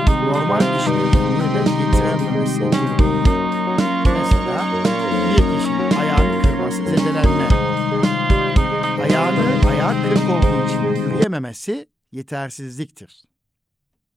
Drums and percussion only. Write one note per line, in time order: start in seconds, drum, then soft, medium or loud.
0.07 kick loud
0.07 closed hi-hat loud
0.34 closed hi-hat medium
0.60 snare loud
0.60 closed hi-hat loud
0.60 tambourine medium
0.74 closed hi-hat medium
0.87 open hi-hat medium
1.13 kick loud
1.13 closed hi-hat loud
1.40 closed hi-hat medium
1.66 snare loud
1.66 closed hi-hat medium
1.66 tambourine medium
1.93 kick medium
1.93 closed hi-hat medium
2.08 closed hi-hat soft
2.19 closed hi-hat loud
2.46 closed hi-hat medium
2.72 snare loud
2.72 closed hi-hat loud
2.72 tambourine medium
2.87 closed hi-hat medium
2.99 kick loud
2.99 open hi-hat medium
3.25 kick loud
3.25 closed hi-hat loud
3.52 closed hi-hat medium
3.78 snare loud
3.78 closed hi-hat medium
3.78 tambourine medium
4.05 kick medium
4.05 closed hi-hat medium
4.31 kick loud
4.31 closed hi-hat loud
4.58 closed hi-hat medium
4.85 snare loud
4.85 closed hi-hat loud
4.85 tambourine medium
4.99 closed hi-hat medium
5.11 open hi-hat medium
5.38 kick loud
5.38 closed hi-hat loud
5.64 closed hi-hat medium
5.91 snare loud
5.91 closed hi-hat medium
5.91 tambourine medium
6.18 kick medium
6.18 closed hi-hat medium
6.33 closed hi-hat soft
6.44 kick loud
6.44 closed hi-hat medium
6.71 closed hi-hat medium
6.97 snare loud
6.97 closed hi-hat loud
6.97 tambourine medium
7.12 closed hi-hat medium
7.24 kick loud
7.24 open hi-hat medium
7.50 kick loud
7.50 closed hi-hat medium
7.77 closed hi-hat medium
8.03 snare loud
8.03 closed hi-hat medium
8.03 tambourine medium
8.30 kick medium
8.30 closed hi-hat medium
8.56 kick loud
8.56 closed hi-hat medium
8.83 closed hi-hat medium
9.09 snare loud
9.09 closed hi-hat loud
9.09 tambourine medium
9.24 closed hi-hat medium
9.36 open hi-hat medium
9.63 kick loud
9.63 closed hi-hat medium
9.89 closed hi-hat medium
10.16 snare loud
10.16 closed hi-hat medium
10.16 tambourine medium
10.42 kick medium
10.42 closed hi-hat medium
10.69 closed hi-hat medium
10.96 closed hi-hat medium